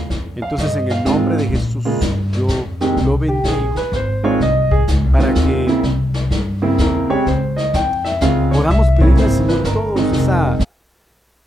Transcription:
0.10 0.56 F2 medium
0.10 brush sweep soft
0.10 kick soft
0.10 snare soft
0.42 0.57 F5 medium
0.58 1.04 G2 medium
0.58 0.89 D#5 medium
0.58 kick soft
0.58 snare medium
0.58 hi-hat pedal medium
0.89 1.50 F5 medium
0.89 snare soft
1.05 1.51 G#2 medium
1.05 1.33 D#3 medium
1.05 1.34 G#3 medium
1.05 1.34 C4 medium
1.05 1.34 F4 medium
1.05 kick soft
1.05 snare medium
1.05 hi-hat pedal medium
1.38 snare soft
1.53 1.99 A#2 medium
1.53 brush sweep soft
1.53 kick soft
1.53 snare soft
1.85 1.99 C#3 medium
1.85 2.00 G#3 medium
1.85 2.00 A#3 medium
1.85 2.00 F4 medium
2.01 2.47 G2 medium
2.01 kick soft
2.01 snare medium
2.01 hi-hat pedal medium
2.33 snare soft
2.48 2.94 F2 medium
2.48 kick soft
2.48 snare medium
2.48 hi-hat pedal soft
2.81 2.95 D#3 medium
2.81 2.95 G#3 soft
2.81 2.95 C4 medium
2.81 2.95 G4 medium
2.81 snare soft
2.97 3.43 C2 medium
2.97 brush sweep soft
2.97 kick soft
2.97 snare soft
3.28 3.44 G4 medium
3.44 3.73 A#1 medium
3.44 kick soft
3.44 snare medium
3.44 hi-hat pedal soft
3.48 3.76 G#4 medium
3.75 3.92 B4 medium
3.75 muted upright bass stroke soft
3.75 snare soft
3.92 4.38 G#1 medium
3.92 kick soft
3.92 snare soft
3.96 4.24 C5 medium
4.24 4.38 D#3 medium
4.24 4.38 G#3 medium
4.24 4.38 C4 medium
4.24 4.38 F4 medium
4.24 4.40 C#5 medium
4.40 4.86 C2 medium
4.40 4.71 D#5 medium
4.40 brush sweep soft
4.40 kick soft
4.40 snare soft
4.71 4.81 G#4 medium
4.71 kick medium
4.88 5.04 C#2 medium
4.88 kick soft
4.88 snare medium
4.88 hi-hat pedal medium
5.04 5.18 C2 medium
5.19 5.33 G#1 medium
5.19 5.63 D#3 medium
5.19 5.63 G#3 medium
5.19 5.63 C4 medium
5.19 5.63 F4 medium
5.19 snare soft
5.35 5.81 D#2 medium
5.35 kick soft
5.35 snare medium
5.35 hi-hat pedal medium
5.67 5.81 C#3 medium
5.67 5.81 A#3 medium
5.67 5.81 C4 medium
5.67 5.82 E4 medium
5.67 snare soft
5.83 6.29 C2 medium
5.83 brush sweep soft
5.83 kick soft
5.83 snare soft
6.14 snare medium
6.30 6.76 G2 medium
6.30 kick soft
6.30 snare soft
6.62 7.06 C#3 medium
6.62 7.06 A#3 medium
6.62 7.06 C4 medium
6.62 7.06 E4 medium
6.78 7.07 E2 medium
6.78 7.10 A#4 medium
6.78 kick soft
6.78 snare medium
6.78 hi-hat pedal medium
7.09 7.24 C#3 medium
7.09 7.24 G#3 medium
7.09 7.24 C4 medium
7.09 7.24 G4 medium
7.09 7.25 C#5 loud
7.09 muted upright bass stroke soft
7.26 7.72 C#2 medium
7.26 7.56 C5 medium
7.26 brush sweep soft
7.26 kick soft
7.26 snare soft
7.56 7.72 D#5 medium
7.56 snare soft
7.73 8.19 F2 medium
7.73 8.04 G5 medium
7.73 kick soft
7.73 snare medium
7.73 hi-hat pedal medium
8.05 8.20 E5 medium
8.05 snare soft
8.21 8.67 C#2 medium
8.21 8.49 C#3 medium
8.21 8.49 G#3 medium
8.21 8.49 C4 medium
8.21 8.50 F4 medium
8.21 8.51 F5 medium
8.21 kick soft
8.21 snare medium
8.21 hi-hat pedal medium
8.51 8.67 C#5 medium
8.51 snare soft
8.69 9.15 C2 medium
8.69 9.00 E5 loud
8.69 brush sweep medium
8.69 kick soft
8.69 snare soft
9.01 9.61 C#3 medium
9.01 9.61 A#3 medium
9.01 9.61 C4 medium
9.01 9.61 E4 medium
9.01 9.16 C#5 medium
9.01 kick medium
9.17 9.62 G#1 medium
9.17 9.47 C5 medium
9.17 snare medium
9.17 hi-hat pedal medium
9.48 9.64 B4 medium
9.48 snare soft
9.64 10.10 G1 medium
9.64 10.39 A#4 medium
9.64 kick soft
9.64 snare medium
9.64 hi-hat pedal medium
9.96 10.56 D#3 medium
9.96 10.56 G#3 medium
9.96 10.56 C4 medium
9.96 10.56 D#4 medium
9.96 snare soft
10.11 10.57 F1 medium
10.11 brush sweep soft
10.11 kick soft
10.11 snare soft
10.59 10.65 G#1 loud
10.59 kick soft
10.59 snare medium
10.59 hi-hat pedal medium

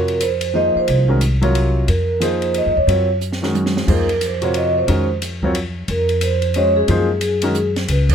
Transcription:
0.00 0.72 F2 medium
0.00 0.19 C3 medium
0.00 0.19 F4 medium
0.00 0.19 F#4 medium
0.00 0.20 A#4 medium
0.00 0.24 A#4 medium
0.00 0.20 C#5 medium
0.08 ride soft
0.21 0.56 C5 medium
0.21 hi-hat pedal medium
0.21 ride medium
0.41 ride medium
0.54 1.04 F3 medium
0.54 1.05 A#3 medium
0.54 1.05 D#4 medium
0.54 1.05 G#4 soft
0.54 1.05 C5 medium
0.54 0.75 D#5 medium
0.75 1.07 C5 medium
0.75 muted upright bass stroke soft
0.88 1.84 C2 medium
0.88 ride medium
1.08 1.20 D#3 medium
1.08 1.20 G#3 medium
1.08 1.20 C#4 medium
1.08 1.20 F#4 medium
1.08 1.21 A#4 medium
1.21 hi-hat pedal medium
1.21 ride medium
1.41 1.86 C3 medium
1.41 1.85 F#3 medium
1.41 1.86 F4 medium
1.41 1.86 A#4 medium
1.41 1.86 C#5 medium
1.41 ride soft
1.55 ride soft
1.88 2.62 F2 medium
1.88 2.23 A#4 medium
1.88 ride medium
2.20 2.71 F3 medium
2.20 2.71 A#3 medium
2.20 2.72 D#4 medium
2.20 2.72 G#4 medium
2.20 2.72 C5 medium
2.20 hi-hat pedal soft
2.20 ride medium
2.25 2.57 C5 medium
2.42 ride soft
2.54 2.76 D#5 medium
2.54 ride medium
2.66 2.76 F#2 medium
2.77 2.86 E2 medium
2.77 3.08 C#5 medium
2.87 3.84 F#2 medium
2.87 3.07 F#3 medium
2.87 3.07 C4 soft
2.87 3.07 F4 soft
2.87 3.08 A#4 soft
2.87 3.08 C#5 medium
2.87 ride medium
3.21 hi-hat pedal medium
3.32 snare soft
3.42 3.85 D#3 medium
3.42 3.86 G#3 medium
3.42 3.86 C#4 soft
3.42 3.86 F#4 medium
3.42 3.87 A#4 medium
3.42 snare medium
3.54 hi-hat pedal soft
3.54 high tom medium
3.66 snare medium
3.77 snare medium
3.87 4.84 F2 medium
3.87 4.07 F3 medium
3.87 4.07 A#3 medium
3.87 4.07 D#4 medium
3.87 4.07 G#4 medium
3.87 4.08 C5 medium
3.87 kick medium
3.87 crash medium
3.92 4.25 A#4 medium
4.09 ride soft
4.21 hi-hat pedal medium
4.21 ride medium
4.26 4.58 C5 medium
4.42 4.86 C3 medium
4.42 4.86 F4 medium
4.42 4.86 F#4 medium
4.42 4.86 A#4 medium
4.42 4.87 C#5 medium
4.42 ride soft
4.54 4.66 D#5 medium
4.54 ride medium
4.78 5.08 C5 medium
4.87 5.84 F2 medium
4.87 5.07 D#3 medium
4.87 5.07 G#3 medium
4.87 5.07 C#4 medium
4.87 5.07 F#4 medium
4.87 5.07 A#4 medium
4.87 ride medium
5.22 hi-hat pedal soft
5.22 ride medium
5.42 5.54 F#3 medium
5.42 5.54 C4 medium
5.42 5.55 F4 medium
5.42 5.55 A#4 medium
5.42 5.55 C#5 medium
5.42 kick soft
5.55 ride medium
5.88 6.84 F2 medium
5.88 6.24 A#4 medium
5.88 ride medium
6.09 ride soft
6.21 6.54 C5 medium
6.21 hi-hat pedal medium
6.21 ride medium
6.42 ride soft
6.54 7.05 G#3 medium
6.54 7.06 C#4 soft
6.54 7.06 F#4 medium
6.54 6.89 C5 medium
6.54 6.75 C#5 medium
6.54 7.06 D#5 medium
6.54 ride medium
6.77 7.72 G#4 medium
6.88 7.84 F#2 medium
6.88 7.07 F3 medium
6.88 7.07 A#3 medium
6.88 7.08 D#4 medium
6.88 7.08 G#4 medium
6.88 7.08 C5 medium
6.88 ride medium
7.21 hi-hat pedal medium
7.21 ride medium
7.42 7.54 D#3 medium
7.42 7.54 G#3 medium
7.42 7.54 C#4 medium
7.42 7.54 F#4 medium
7.42 7.55 A#4 medium
7.42 ride medium
7.54 hi-hat pedal medium
7.76 snare medium
7.76 ride soft
7.88 8.14 C#2 medium
7.88 8.09 B4 medium
7.88 ride medium
8.09 kick medium
8.09 crash medium

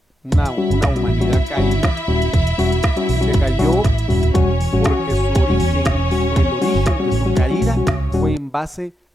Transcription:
0.32 0.43 E1 medium
0.32 0.47 E3 soft
0.32 4.31 E4 medium
0.32 4.31 E5 medium
0.32 kick medium
0.32 closed hi-hat medium
0.45 closed hi-hat soft
0.57 0.71 G3 medium
0.57 0.70 C#4 medium
0.57 0.70 F#4 medium
0.70 0.80 G1 medium
0.70 0.76 C#4 soft
0.70 0.76 F#4 soft
0.70 closed hi-hat soft
0.82 1.03 B1 medium
0.82 kick loud
0.82 snare loud
0.82 closed hi-hat medium
0.95 1.08 G3 medium
0.95 1.09 C#4 medium
0.95 1.09 F#4 medium
0.95 closed hi-hat soft
1.08 1.38 A1 medium
1.08 1.22 E3 medium
1.20 1.33 G3 medium
1.20 1.33 C#4 medium
1.20 1.34 F#4 medium
1.20 closed hi-hat soft
1.33 kick loud
1.33 closed hi-hat medium
1.46 closed hi-hat soft
1.57 1.78 G1 medium
1.57 1.71 G3 loud
1.57 1.71 C#4 medium
1.57 1.72 F#4 medium
1.71 closed hi-hat soft
1.83 1.97 E3 medium
1.83 kick loud
1.83 snare loud
1.83 closed hi-hat medium
1.97 closed hi-hat soft
2.08 2.28 D#1 medium
2.08 2.22 G3 medium
2.08 2.21 C#4 medium
2.08 2.20 F#4 medium
2.22 2.27 C#4 soft
2.22 2.27 F#4 soft
2.22 closed hi-hat soft
2.33 2.54 E1 medium
2.33 2.47 E3 medium
2.33 kick medium
2.33 closed hi-hat medium
2.47 closed hi-hat medium
2.58 2.79 E1 medium
2.58 2.72 G3 medium
2.58 2.71 C#4 medium
2.58 2.70 F#4 medium
2.58 open hi-hat medium
2.72 2.77 C#4 soft
2.72 2.77 F#4 soft
2.72 closed hi-hat soft
2.83 kick loud
2.83 snare loud
2.83 closed hi-hat medium
2.96 3.09 G3 medium
2.96 3.10 C#4 medium
2.96 3.10 F#4 medium
2.96 closed hi-hat soft
3.08 3.29 B1 medium
3.08 3.22 E3 medium
3.08 open hi-hat medium
3.21 3.34 G3 medium
3.21 3.34 C#4 medium
3.21 3.34 F#4 medium
3.21 closed hi-hat soft
3.33 3.54 G1 medium
3.33 kick loud
3.33 closed hi-hat medium
3.47 closed hi-hat soft
3.58 3.79 B1 medium
3.58 3.73 G3 loud
3.58 3.73 C#4 medium
3.58 3.73 F#4 loud
3.58 open hi-hat medium
3.73 closed hi-hat soft
3.84 4.04 A1 medium
3.84 3.98 E3 medium
3.84 kick medium
3.84 snare soft
3.84 closed hi-hat medium
3.98 closed hi-hat soft
4.08 4.30 D#1 medium
4.08 4.23 G3 medium
4.08 4.22 C#4 medium
4.08 4.22 F#4 medium
4.08 mid tom medium
4.08 open hi-hat soft
4.23 4.28 C#4 soft
4.23 4.28 F#4 soft
4.23 closed hi-hat soft
4.23 floor tom medium
4.34 4.66 E1 loud
4.34 4.48 G3 medium
4.34 4.48 C#4 medium
4.34 8.08 C#4 medium
4.34 4.48 F#4 loud
4.34 8.08 C#5 medium
4.34 kick loud
4.34 closed hi-hat medium
4.60 4.74 E3 medium
4.60 open hi-hat medium
4.73 4.83 A1 medium
4.73 4.85 G3 medium
4.73 4.84 C#4 medium
4.73 4.84 F#4 medium
4.84 4.99 C#4 medium
4.84 4.99 F#4 medium
4.84 kick loud
4.84 snare loud
4.84 closed hi-hat medium
4.99 5.11 E3 medium
5.10 5.31 G1 medium
5.10 5.24 C#4 medium
5.10 5.24 F#4 medium
5.10 open hi-hat medium
5.35 kick loud
5.35 closed hi-hat medium
5.49 5.59 E1 loud
5.49 5.61 G3 medium
5.49 5.61 C#4 medium
5.49 5.62 F#4 medium
5.60 5.81 E2 medium
5.60 open hi-hat medium
5.75 5.86 E3 medium
5.85 6.12 E1 medium
5.85 5.91 C#4 soft
5.85 5.91 F#4 soft
5.85 kick loud
5.85 snare loud
5.85 closed hi-hat medium
5.99 6.11 E3 medium
6.11 6.36 D#1 medium
6.11 6.25 G3 medium
6.11 6.25 C#4 medium
6.11 6.25 F#4 medium
6.11 open hi-hat soft
6.36 6.47 E1 loud
6.36 6.50 E3 medium
6.36 kick loud
6.36 closed hi-hat medium
6.61 6.75 G3 medium
6.61 6.74 C#4 medium
6.61 6.73 F#4 medium
6.61 open hi-hat medium
6.75 6.84 G1 medium
6.75 6.79 C#4 soft
6.75 6.79 F#4 soft
6.86 kick loud
6.86 snare loud
6.86 closed hi-hat medium
6.99 7.12 G3 medium
6.99 7.12 C#4 medium
6.99 7.12 F#4 medium
7.12 7.31 A1 medium
7.12 7.25 E3 medium
7.12 open hi-hat medium
7.25 7.37 G3 medium
7.25 7.37 C#4 medium
7.25 7.38 F#4 medium
7.36 kick loud
7.36 closed hi-hat medium
7.50 7.62 G3 medium
7.50 7.62 C#4 medium
7.50 7.62 F#4 medium
7.62 7.82 B1 medium
7.62 7.76 E3 medium
7.62 open hi-hat medium
7.76 7.88 G3 medium
7.76 7.88 C#4 medium
7.76 7.88 F#4 medium
7.87 8.07 C#2 loud
7.87 kick medium
7.87 snare loud
7.87 closed hi-hat medium
8.12 8.32 D#1 medium
8.12 8.26 G3 medium
8.12 8.26 C#4 medium
8.12 8.27 F#4 medium
8.12 open hi-hat soft

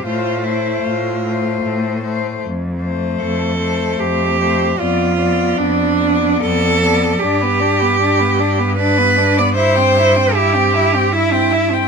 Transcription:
0.04 0.74 A2 medium
0.04 0.44 A3 soft
0.04 0.45 F4 medium
0.04 0.43 C5 soft
0.44 1.23 A3 soft
0.44 0.85 E4 medium
0.44 1.22 C5 soft
0.84 1.54 A2 soft
0.84 1.64 F4 medium
1.25 2.03 A3 soft
1.25 2.02 C5 soft
1.64 2.34 A2 soft
2.03 2.42 A3 soft
2.03 2.42 C5 soft
2.44 3.12 F2 medium
2.81 3.60 A3 soft
2.81 3.59 C5 soft
3.21 3.91 F2 medium
3.21 4.01 A4 medium
3.60 4.39 A3 soft
3.60 4.38 C5 soft
3.99 4.70 F2 medium
3.99 4.81 G4 medium
4.39 4.79 A3 soft
4.39 4.78 C5 medium
4.79 5.49 F2 medium
4.79 5.19 B3 soft
4.79 5.60 F4 medium
4.79 5.18 D5 medium
5.19 5.99 B3 medium
5.19 5.98 D5 medium
5.58 6.32 F2 medium
5.58 6.41 D4 medium
6.00 6.81 B3 medium
6.00 6.80 D5 medium
6.40 7.11 F2 medium
6.40 7.21 A4 loud
6.83 7.20 B3 medium
6.83 7.20 D5 medium
7.19 11.88 G2 medium
7.19 7.44 D4 medium
7.19 8.76 G4 medium
7.19 7.43 D5 medium
7.41 7.62 B3 medium
7.41 7.62 B4 medium
7.60 7.83 D4 medium
7.60 7.82 D5 medium
7.80 8.00 B3 medium
7.80 7.99 B4 medium
8.01 8.21 D4 medium
8.01 8.21 D5 medium
8.19 8.40 B3 medium
8.19 8.40 B4 medium
8.39 8.60 D4 medium
8.39 8.60 D5 soft
8.58 8.78 B3 medium
8.58 8.78 B4 medium
8.77 8.99 D4 medium
8.77 9.39 B4 loud
8.77 8.99 D5 medium
8.97 9.19 B3 medium
8.97 9.19 B4 medium
9.17 9.40 D4 medium
9.17 9.38 D5 medium
9.37 9.57 B3 medium
9.37 9.56 B4 medium
9.37 9.55 D5 medium
9.55 9.79 E4 medium
9.55 10.36 C5 medium
9.55 9.77 E5 medium
9.75 10.00 C4 medium
9.75 9.98 G5 medium
9.96 10.18 E4 medium
9.96 10.17 E5 medium
10.15 10.36 C4 medium
10.15 10.34 G5 medium
10.35 10.56 E4 medium
10.35 11.14 G4 medium
10.35 10.55 E5 medium
10.53 10.77 C4 medium
10.53 10.75 G5 medium
10.73 10.96 E4 medium
10.73 10.95 E5 soft
10.94 11.13 C4 soft
10.94 11.13 G5 medium
11.12 11.88 E4 medium
11.12 11.34 E4 medium
11.12 11.34 E5 medium
11.32 11.54 C4 medium
11.32 11.54 G5 medium
11.52 11.72 E4 medium
11.52 11.74 E5 medium
11.70 11.88 C4 soft
11.70 11.88 G5 medium

